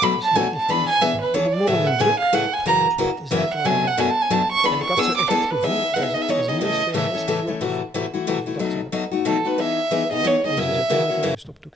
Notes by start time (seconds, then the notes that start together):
0.02 B2 F#3 A3 D4 F#4 B5
0.24 A5
0.35 B2 F#3 A3 D4 F#4 G#5
0.56 A5
0.68 E3 B3 D4 G#4 B5
0.89 G#5
1.01 E3 B3 D4 G#4 E5
1.21 B4
1.34 E3 B3 D4 G#4 C#5
1.52 D5
1.67 A2 C#3 E3 A3 C#4 G#4 E5
1.87 F#5
2.00 A2 C#3 E3 A3 C#4 G#4 G#5
2.20 F5
2.33 A2 C#3 E3 A3 C#4 G#4 F#5
2.53 G#5
2.66 F#2 C#3 E3 A#3 C#4 F#4 A#5
2.98 F#2 C#3 E3 A#3 C#4 F#4
3.31 F#2 C#3 E3 A#3 C#4 F#4
3.35 E5
3.54 F#5
3.65 F#2 B2 F#3 A3 D4 F#4 G#5
3.87 F#5
3.97 F#2 B2 F#3 A3 D4 F#4 G#5
4.10 A5
4.22 G#5
4.30 F#2 B2 F#3 A3 D4 F#4 A5
4.52 C#6
4.63 E3 B3 D4 G#4 B5
4.84 C#6
4.97 E3 B3 D4 G#4 E6
5.17 D6
5.30 E3 B3 D4 G#4 A4
5.51 B4
5.62 E3 B3 D#4 G#4 E5
5.93 E3 B3 D#4 G#4 F#5
6.03 E5
6.14 B3 D#4 G#4 D#5
6.22 E5
6.29 E3 B3 D#4 G#4 C#5
6.48 B3 D#4 G#4 D#5
6.61 A2 C#3 E3 A3 C#4 A4 D#5
6.94 A2 C#3 E3 A3 C#4 A4 E5
7.14 E3 A3 C#4 A4
7.28 A2 C#3 E3 A3 C#4 A4
7.47 E3 A3 C#4 A4
7.61 A2 C3 E3 A3 E4 F#4
7.94 A2 C3 E3 A3 E4 F#4
8.13 E3 A3 E4 F#4
8.27 A2 C3 E3 A3 E4 F#4
8.46 E3 A3 E4 F#4
8.59 B2 F#3 A3 D#4 F#4
8.92 B2 F#3 A3 D#4 F#4
9.11 A3 D#4 F#4
9.25 B2 F#3 A3 D#4 F#4 A4
9.45 A3 D#4 F#4 B4
9.58 E3 B3 D#4 G#4 E5
9.91 E3 B3 D#4 G#4
10.11 B3 D#4 G#4 D#5
10.24 E3 B3 D#4 G#4 C#5
10.44 B3 D#4 G#4 D#5
10.57 F#2 C#3 E3 A#3 C#4 F#4 E5
10.90 F#2 C#3 E3 A#3 C#4 F#4
11.09 E3 A#3 C#4 F#4
11.23 F#2 C#3 E3 A#3 C#4 F#4